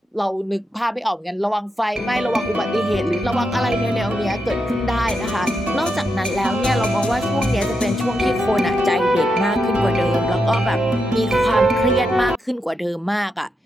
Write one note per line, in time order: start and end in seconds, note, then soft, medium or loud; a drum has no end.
1.96 2.14 E2 medium
1.96 2.34 B2 medium
1.96 2.34 D3 medium
1.96 2.35 G3 medium
1.96 2.35 B3 medium
1.96 2.35 E4 medium
1.96 high conga soft
1.96 claves medium
2.15 2.43 E3 medium
2.15 2.54 D5 medium
2.15 high conga soft
2.35 2.54 D3 soft
2.35 2.54 G3 soft
2.35 2.54 B3 soft
2.35 2.53 E4 soft
2.35 high conga medium
2.35 claves medium
2.44 2.74 F#2 medium
2.54 2.74 D3 soft
2.54 2.73 G3 medium
2.54 2.73 B3 medium
2.54 2.73 E4 medium
2.54 2.74 F#4 medium
2.54 high conga soft
2.74 2.92 G2 medium
2.74 2.93 D5 medium
2.74 muted steel-string acoustic guitar stroke medium
2.74 high conga soft
2.93 3.21 G2 medium
2.93 3.13 B3 medium
2.93 3.12 F#4 medium
2.93 high conga soft
3.12 3.51 G3 soft
3.12 3.52 B3 soft
3.12 3.52 F#4 soft
3.12 high conga soft
3.12 claves medium
3.22 3.51 G2 medium
3.32 3.51 C4 medium
3.32 high conga medium
3.52 3.71 A2 medium
3.52 3.90 E3 medium
3.52 3.91 G3 medium
3.52 3.71 C4 medium
3.52 3.91 C4 medium
3.52 3.91 E4 medium
3.52 high conga soft
3.72 4.00 A2 medium
3.72 4.10 E4 medium
3.72 high conga soft
3.72 claves medium
3.91 4.10 E3 soft
3.91 4.10 G3 soft
3.91 4.10 C4 soft
3.91 4.09 E4 soft
3.91 high conga medium
4.01 4.30 C2 medium
4.10 4.30 G3 soft
4.10 4.30 C4 medium
4.10 4.29 E4 medium
4.10 4.49 F#4 medium
4.10 high conga soft
4.30 4.49 B1 medium
4.30 muted steel-string acoustic guitar stroke medium
4.30 high conga soft
4.30 claves medium
4.49 4.78 B1 medium
4.49 4.68 D#3 soft
4.49 4.68 A3 medium
4.49 4.69 B3 medium
4.49 4.88 D#4 medium
4.49 4.68 F#4 medium
4.49 high conga soft
4.69 5.07 D#3 soft
4.69 5.08 A3 soft
4.69 5.08 B3 medium
4.69 5.08 F#4 medium
4.69 high conga medium
4.79 5.07 B1 medium
4.89 5.26 B4 medium
5.08 5.27 E2 medium
5.08 5.46 B2 medium
5.08 5.46 D3 medium
5.08 5.47 G3 medium
5.08 5.47 B3 medium
5.08 5.47 E4 medium
5.08 high conga soft
5.08 claves medium
5.08 maracas medium
5.27 5.55 E3 medium
5.27 5.65 D5 medium
5.27 high conga soft
5.27 maracas medium
5.47 5.66 D3 soft
5.47 5.66 G3 soft
5.47 5.66 B3 soft
5.47 5.65 E4 soft
5.47 high conga medium
5.47 claves medium
5.47 maracas medium
5.57 5.85 D2 medium
5.66 5.86 D3 soft
5.66 5.85 G3 medium
5.66 5.86 B3 medium
5.66 5.85 E4 medium
5.66 5.85 F#4 medium
5.66 high conga soft
5.66 maracas soft
5.85 6.04 G2 medium
5.85 6.05 D5 medium
5.85 muted steel-string acoustic guitar stroke soft
5.85 high conga soft
5.85 maracas medium
6.05 6.33 G2 medium
6.05 6.24 B3 soft
6.05 6.24 F#4 medium
6.05 high conga soft
6.24 6.63 G3 soft
6.24 6.64 B3 medium
6.24 6.64 F#4 medium
6.24 high conga soft
6.24 claves medium
6.24 maracas medium
6.34 6.62 G2 medium
6.44 6.63 C4 medium
6.44 high conga medium
6.44 maracas soft
6.63 6.82 A2 medium
6.63 7.01 E3 medium
6.63 7.02 G3 medium
6.63 6.83 C4 medium
6.63 7.03 C4 medium
6.63 7.03 E4 medium
6.63 high conga soft
6.63 maracas medium
6.83 7.11 A2 medium
6.83 7.21 E4 medium
6.83 high conga soft
6.83 claves medium
6.83 maracas medium
7.02 7.21 E3 soft
7.02 7.22 G3 soft
7.02 7.22 C4 medium
7.02 7.21 E4 soft
7.02 high conga medium
7.02 maracas medium
7.12 7.43 G2 medium
7.22 7.42 G3 soft
7.22 7.41 C4 medium
7.22 7.41 E4 medium
7.22 7.60 F#4 medium
7.22 high conga soft
7.22 maracas soft
7.42 7.60 B1 medium
7.42 muted steel-string acoustic guitar stroke medium
7.42 high conga soft
7.42 claves medium
7.42 maracas medium
7.61 7.89 B1 medium
7.61 7.79 D#3 soft
7.61 7.80 A3 medium
7.61 7.80 B3 medium
7.61 7.99 D#4 medium
7.61 7.80 F#4 medium
7.61 high conga soft
7.61 maracas medium
7.80 8.19 D#3 soft
7.80 8.19 A3 soft
7.80 8.19 B3 medium
7.80 8.20 F#4 soft
7.80 high conga medium
7.80 maracas medium
7.90 8.18 B1 medium
8.00 8.19 F#4 medium
8.00 maracas soft
8.19 8.47 E2 medium
8.19 8.58 B2 medium
8.19 8.57 E3 medium
8.19 8.58 G3 medium
8.19 8.58 B3 medium
8.19 8.41 F#4 medium
8.19 8.59 F#4 medium
8.19 high conga soft
8.19 claves medium
8.39 8.99 G4 medium
8.39 8.77 B4 medium
8.39 high conga soft
8.48 8.67 E2 medium
8.58 8.77 E3 soft
8.58 8.77 G3 soft
8.58 8.77 B3 soft
8.58 8.76 F#4 medium
8.58 high conga medium
8.58 claves medium
8.68 8.77 E2 medium
8.77 9.05 E3 medium
8.77 8.96 E3 medium
8.77 8.97 G3 medium
8.77 8.97 B3 medium
8.77 8.96 F#4 medium
8.77 9.16 F#4 medium
8.77 high conga soft
8.97 9.16 B4 loud
8.97 muted steel-string acoustic guitar stroke medium
8.97 high conga soft
9.07 9.53 E2 medium
9.16 9.35 E3 medium
9.16 9.35 G3 medium
9.16 9.36 B3 medium
9.16 9.35 F#4 medium
9.16 9.58 A4 medium
9.16 high conga soft
9.36 9.73 E3 soft
9.36 9.74 G3 medium
9.36 9.75 B3 soft
9.36 9.74 E4 medium
9.36 9.75 F#4 medium
9.36 high conga soft
9.36 claves medium
9.55 9.74 E2 medium
9.55 10.34 G4 medium
9.55 high conga medium
9.74 10.03 A1 medium
9.74 10.12 E3 medium
9.74 10.13 G3 medium
9.74 10.13 C4 medium
9.74 10.14 E4 medium
9.74 high conga soft
9.95 high conga soft
9.95 claves medium
10.04 10.23 A1 medium
10.13 10.32 E3 soft
10.13 10.33 G3 soft
10.13 10.33 C4 soft
10.13 10.52 E4 medium
10.13 10.32 E4 soft
10.13 high conga medium
10.23 10.32 A1 medium
10.33 10.61 A2 medium
10.33 10.52 G3 medium
10.33 10.52 C4 medium
10.33 10.52 E4 medium
10.33 high conga soft
10.52 10.91 C4 medium
10.52 muted steel-string acoustic guitar stroke medium
10.52 high conga soft
10.52 claves medium
10.62 11.09 A1 medium
10.72 10.91 G3 medium
10.72 10.92 C4 medium
10.72 10.91 E4 medium
10.72 high conga soft
10.91 11.30 E3 soft
10.91 11.30 G3 soft
10.91 11.31 C4 soft
10.91 11.11 E4 medium
10.91 11.31 E4 medium
10.91 high conga medium
11.11 11.30 A1 medium
11.11 11.50 A4 medium
11.11 high conga medium
11.30 11.58 F#1 medium
11.30 11.68 F#3 medium
11.30 11.69 A3 medium
11.30 11.70 C4 medium
11.30 11.70 F#4 medium
11.30 11.52 B4 loud
11.30 claves medium
11.51 11.90 A4 medium
11.51 11.89 C5 medium
11.51 high conga soft
11.60 11.79 F#1 medium
11.69 11.89 F#3 soft
11.69 11.89 A3 soft
11.69 11.89 C4 medium
11.69 11.88 F#4 soft
11.69 high conga medium
11.69 claves medium
11.79 11.89 F#1 medium
11.89 12.17 F#2 medium
11.89 12.08 A3 medium
11.89 12.08 C4 medium
11.89 12.08 F#4 medium
11.89 12.28 A4 medium
11.89 high conga soft
12.09 12.30 F#4 loud
12.09 muted steel-string acoustic guitar stroke medium
12.09 high conga soft
12.18 12.35 F#1 medium
12.28 12.35 A3 medium
12.28 12.35 C4 medium
12.28 12.35 E4 medium
12.28 12.35 F#4 medium
12.28 high conga soft